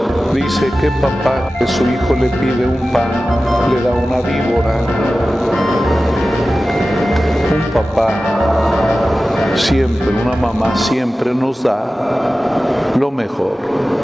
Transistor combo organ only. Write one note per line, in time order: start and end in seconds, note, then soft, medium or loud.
0.41 0.63 C4 medium
0.41 0.63 F4 medium
0.41 0.63 A4 medium
1.04 1.27 C4 medium
1.04 1.27 F4 medium
1.04 1.27 A4 medium
1.68 1.91 C4 medium
1.68 1.91 F4 medium
1.68 1.91 A4 medium
2.32 2.55 C4 medium
2.32 2.55 F4 medium
2.32 2.55 A4 medium
2.96 3.18 C4 medium
2.96 3.19 F4 medium
2.96 3.19 A4 medium
3.60 3.83 C4 medium
3.60 3.83 F4 medium
3.60 3.83 A4 medium
4.24 4.47 C4 medium
4.24 4.47 F4 medium
4.24 4.47 A4 medium
4.88 5.10 C4 medium
4.88 5.11 F4 medium
4.88 5.11 A4 medium
5.52 5.75 D4 medium
5.52 5.75 G4 medium
5.52 5.75 A#4 medium
6.16 6.39 D4 medium
6.16 6.39 G4 medium
6.16 6.39 A#4 medium
6.80 7.02 D4 medium
6.80 7.03 G4 medium
6.80 7.03 A#4 medium
7.44 7.67 D4 medium
7.44 7.67 G4 medium
7.44 7.67 A#4 medium
8.08 8.31 D4 medium
8.08 8.31 G4 medium
8.08 8.31 A#4 medium
8.71 8.94 D4 medium
8.71 8.95 G4 medium
8.71 8.95 A#4 medium
9.35 9.58 D4 medium
9.35 9.59 G4 medium
9.35 9.59 A#4 medium
10.00 10.23 D4 medium
10.00 10.23 G4 medium
10.00 10.23 C5 medium
10.64 10.87 C4 medium
10.64 10.87 F4 medium
10.64 10.87 A4 medium